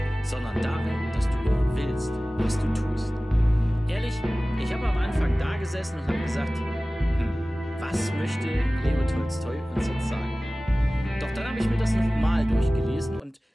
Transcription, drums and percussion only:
0.25 closed hi-hat medium
0.55 snare loud
0.55 closed hi-hat medium
0.86 closed hi-hat medium
1.16 kick medium
1.16 snare soft
1.16 closed hi-hat soft
1.47 kick medium
1.47 closed hi-hat medium
1.78 closed hi-hat medium
2.08 closed hi-hat medium
2.38 snare medium
2.38 closed hi-hat medium
2.70 closed hi-hat medium
3.00 closed hi-hat medium
3.31 kick medium
3.31 snare soft
3.31 closed hi-hat medium
3.61 closed hi-hat medium
3.93 closed hi-hat medium
4.23 snare loud
4.23 closed hi-hat medium
4.54 closed hi-hat medium
4.85 kick medium
4.85 closed hi-hat medium
5.15 kick medium
5.15 crash medium
5.47 closed hi-hat medium
5.77 closed hi-hat medium
6.08 snare medium
6.08 closed hi-hat medium
6.40 closed hi-hat soft
6.70 closed hi-hat medium
7.01 kick medium
7.01 closed hi-hat medium
7.32 closed hi-hat medium
7.63 closed hi-hat medium
7.93 snare loud
7.93 closed hi-hat medium
8.23 closed hi-hat medium
8.54 kick medium
8.54 closed hi-hat medium
8.84 kick medium
8.84 closed hi-hat medium
9.15 closed hi-hat medium
9.45 closed hi-hat medium
9.75 snare medium
9.75 closed hi-hat medium
10.06 closed hi-hat medium
10.36 closed hi-hat medium
10.67 kick medium
10.67 closed hi-hat medium
10.98 closed hi-hat medium
11.28 closed hi-hat medium
11.59 snare medium
11.59 closed hi-hat medium
11.90 closed hi-hat medium
12.21 kick medium
12.21 closed hi-hat medium
12.51 kick loud
12.51 closed hi-hat medium
12.83 closed hi-hat medium
13.14 closed hi-hat medium

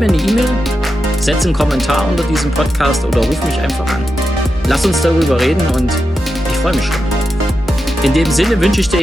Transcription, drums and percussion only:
0.09 kick loud
0.09 closed hi-hat medium
0.19 snare medium
0.28 snare medium
0.28 closed hi-hat medium
0.38 closed hi-hat medium
0.42 closed hi-hat medium
0.47 closed hi-hat medium
0.66 snare medium
0.66 closed hi-hat medium
0.71 closed hi-hat medium
0.85 clap loud
0.85 closed hi-hat medium
1.04 closed hi-hat medium
1.14 closed hi-hat medium
1.18 closed hi-hat medium
1.23 closed hi-hat medium
1.42 kick medium
1.42 closed hi-hat medium
1.61 kick loud
1.61 closed hi-hat medium
1.71 snare medium
1.80 snare medium
1.80 closed hi-hat medium
1.90 closed hi-hat soft
1.94 closed hi-hat medium
1.99 closed hi-hat medium
2.18 snare medium
2.18 closed hi-hat soft
2.23 closed hi-hat medium
2.37 clap loud
2.37 closed hi-hat medium
2.56 closed hi-hat medium
2.66 kick medium
2.66 closed hi-hat medium
2.70 closed hi-hat medium
2.75 closed hi-hat medium
2.94 closed hi-hat medium
3.13 kick loud
3.13 closed hi-hat medium
3.23 snare medium
3.32 snare medium
3.32 closed hi-hat medium
3.42 closed hi-hat soft
3.46 closed hi-hat medium
3.51 closed hi-hat medium
3.70 snare medium
3.70 closed hi-hat soft
3.75 closed hi-hat medium
3.89 clap loud
3.89 closed hi-hat medium
4.08 closed hi-hat medium
4.18 closed hi-hat soft
4.22 closed hi-hat medium
4.26 closed hi-hat medium
4.46 kick medium
4.46 closed hi-hat medium
4.65 kick loud
4.65 closed hi-hat medium
4.65 crash medium
4.74 snare medium
4.84 snare medium
4.84 closed hi-hat medium
4.94 closed hi-hat soft
4.98 closed hi-hat medium
5.03 closed hi-hat medium
5.22 snare medium
5.22 closed hi-hat soft
5.26 closed hi-hat medium
5.40 clap loud
5.40 closed hi-hat medium
5.59 closed hi-hat medium
5.69 kick medium
5.69 closed hi-hat soft
5.74 closed hi-hat medium
5.78 closed hi-hat medium
5.97 closed hi-hat medium
6.16 kick loud
6.16 closed hi-hat medium
6.16 crash soft
6.26 snare medium
6.35 snare medium
6.35 closed hi-hat medium
6.45 closed hi-hat soft
6.50 closed hi-hat medium
6.54 closed hi-hat medium
6.73 snare medium
6.73 closed hi-hat medium
6.78 closed hi-hat medium
6.92 clap loud
6.92 closed hi-hat medium
7.11 closed hi-hat medium
7.21 closed hi-hat soft
7.26 closed hi-hat medium
7.30 closed hi-hat medium
7.49 kick medium
7.49 closed hi-hat medium
7.68 kick loud
7.68 closed hi-hat medium
7.68 crash soft
7.78 snare medium
7.87 snare medium
7.87 closed hi-hat medium
7.97 closed hi-hat medium
8.02 closed hi-hat medium
8.06 closed hi-hat medium
8.25 snare medium
8.25 closed hi-hat medium
8.30 closed hi-hat medium
8.44 clap loud
8.44 closed hi-hat medium
8.63 closed hi-hat medium
8.73 kick medium
8.73 closed hi-hat medium
8.78 closed hi-hat medium
8.82 closed hi-hat medium

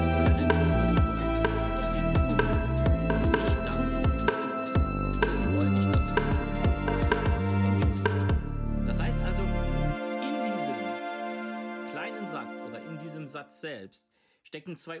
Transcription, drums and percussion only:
0.26 kick loud
0.41 shaker medium
0.50 cross-stick loud
0.65 shaker soft
0.88 shaker medium
0.97 kick loud
1.35 shaker medium
1.45 cross-stick loud
1.59 shaker soft
1.82 shaker medium
2.15 kick loud
2.30 shaker medium
2.39 cross-stick loud
2.53 kick medium
2.53 shaker soft
2.77 shaker medium
2.86 kick loud
3.10 cross-stick medium
3.24 kick medium
3.24 shaker medium
3.34 cross-stick loud
3.48 kick loud
3.48 shaker soft
3.72 shaker medium
4.04 kick loud
4.19 shaker medium
4.28 cross-stick loud
4.42 shaker soft
4.66 shaker medium
4.75 kick loud
5.13 shaker medium
5.23 cross-stick loud
5.37 shaker soft
5.60 shaker medium
5.93 kick loud
6.08 shaker medium
6.17 cross-stick loud
6.31 kick medium
6.31 shaker soft
6.55 shaker soft
6.64 kick loud
6.88 cross-stick medium
7.02 kick medium
7.02 shaker medium
7.12 cross-stick loud
7.26 kick loud
7.26 shaker soft
7.49 shaker medium
7.82 kick loud
7.97 shaker soft
8.06 cross-stick loud
8.20 shaker soft
8.29 kick loud

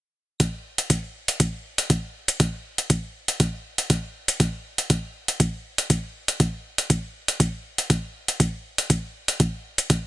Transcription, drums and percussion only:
0.40 kick loud
0.40 closed hi-hat soft
0.78 closed hi-hat medium
0.90 kick medium
0.90 closed hi-hat medium
1.28 closed hi-hat medium
1.40 kick loud
1.40 closed hi-hat soft
1.78 closed hi-hat medium
1.90 kick loud
1.90 closed hi-hat soft
2.28 closed hi-hat medium
2.40 kick loud
2.40 closed hi-hat soft
2.78 closed hi-hat medium
2.90 kick loud
2.90 closed hi-hat soft
3.28 closed hi-hat medium
3.40 kick loud
3.40 closed hi-hat soft
3.78 closed hi-hat medium
3.90 kick loud
3.90 closed hi-hat soft
4.28 closed hi-hat medium
4.40 kick loud
4.40 closed hi-hat soft
4.78 closed hi-hat medium
4.90 kick loud
4.90 closed hi-hat soft
5.28 closed hi-hat medium
5.40 kick loud
5.40 closed hi-hat soft
5.78 closed hi-hat medium
5.90 kick loud
5.90 closed hi-hat soft
6.28 closed hi-hat medium
6.40 kick loud
6.40 closed hi-hat soft
6.78 closed hi-hat medium
6.90 kick loud
6.90 closed hi-hat soft
7.28 closed hi-hat medium
7.40 kick loud
7.40 closed hi-hat soft
7.78 closed hi-hat medium
7.90 kick loud
7.90 closed hi-hat soft
8.28 closed hi-hat medium
8.40 kick loud
8.40 closed hi-hat soft
8.78 closed hi-hat medium
8.90 kick medium
8.90 closed hi-hat soft
9.28 closed hi-hat medium
9.40 kick loud
9.40 closed hi-hat soft
9.78 closed hi-hat medium
9.90 kick loud
9.90 closed hi-hat soft

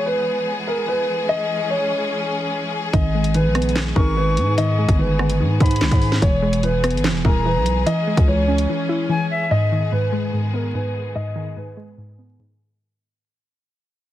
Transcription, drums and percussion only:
2.93 kick loud
2.93 closed hi-hat medium
3.24 closed hi-hat medium
3.34 closed hi-hat medium
3.55 cross-stick loud
3.55 closed hi-hat medium
3.62 closed hi-hat medium
3.69 closed hi-hat soft
3.76 snare loud
3.76 clap loud
3.76 closed hi-hat medium
3.96 kick loud
4.37 closed hi-hat medium
4.58 closed hi-hat medium
4.89 kick loud
4.89 closed hi-hat medium
5.19 cross-stick medium
5.30 closed hi-hat medium
5.60 kick loud
5.60 closed hi-hat soft
5.66 closed hi-hat medium
5.71 closed hi-hat medium
5.76 closed hi-hat medium
5.81 snare loud
5.81 clap medium
5.81 closed hi-hat medium
5.91 kick loud
5.91 closed hi-hat medium
6.02 open hi-hat medium
6.12 snare medium
6.22 kick loud
6.22 closed hi-hat medium
6.53 closed hi-hat medium
6.63 closed hi-hat medium
6.84 cross-stick loud
6.84 closed hi-hat medium
6.91 closed hi-hat medium
6.97 closed hi-hat soft
7.04 snare loud
7.04 clap medium
7.04 closed hi-hat medium
7.25 kick loud
7.66 closed hi-hat medium
7.87 closed hi-hat medium
8.17 kick loud
8.17 closed hi-hat medium
8.58 closed hi-hat medium

